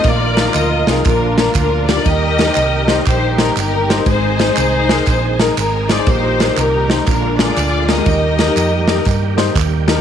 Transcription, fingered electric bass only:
X:1
M:4/4
L:1/8
Q:"Swing" 1/4=120
K:Eb
V:1 name="Fingered electric bass" clef=bass
B,,,2 D,, C,, B,,,2 D,,2 | E,,2 C,,2 B,,,2 G,,,2 | A,,,2 C,,2 B,,,2 A,,,2 | B,,,2 C,,2 B,,,2 D,,2 |
E,,2 F,,2 G,,2 E,,2 |]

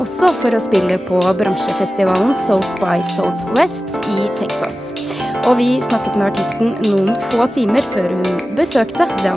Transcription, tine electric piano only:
X:1
M:4/4
L:1/16
Q:"Swing 16ths" 1/4=128
K:Dm
V:1 name="Tine electric piano"
z [B,CDEA] [B,CDEA]4 [B,CDEA] z4 z [B,CDEB] [B,CDEA] [B,CDEA] z | z [A,CEFA] [A,CEFA]4 [A,CEFA] z4 [A,CEFA] z [A,CEFA] z2 | z [A,CDFA] [A,CDFA]4 [A,CDFA] z4 z [A,CDFc] [A,CDFA] [A,CDFA] z | z [A,CDFA] [A,CDFA]4 [A,CDFA] z4 z [A,CDFc] [A,CDFA] [B,CDEA] z |
z [B,CDEA] [B,CDEA]4 [B,CDEA] z4 z [B,CDEB] [B,CDEA] [B,CDEA] z |]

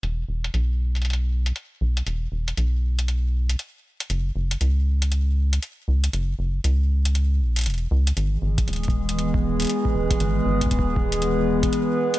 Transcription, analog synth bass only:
X:1
M:4/4
L:1/8
Q:"Swing 16ths" 1/4=118
K:E
V:1 name="Analog synth bass" clef=bass
E,,, E,,, B,,,4 z B,,, | E,,, E,,, B,,,4 z2 | F,,, F,,, C,,4 z C,, | F,,, F,,, C,,3 ^A,,, E,,, C,, |
G,,, G,,, D,,,4 z D,,, | G,,, G,,, D,,,4 z2 |]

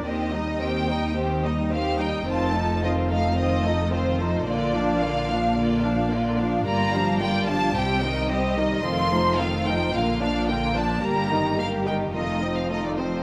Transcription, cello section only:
X:1
M:4/4
L:1/8
Q:1/4=109
K:Bb
V:1 name="Cello section" clef=bass
E,,8 | F,,8 | B,,8 | G,,4 C,4 |
F,,4 B,,4 | G,,4 F,,4 |]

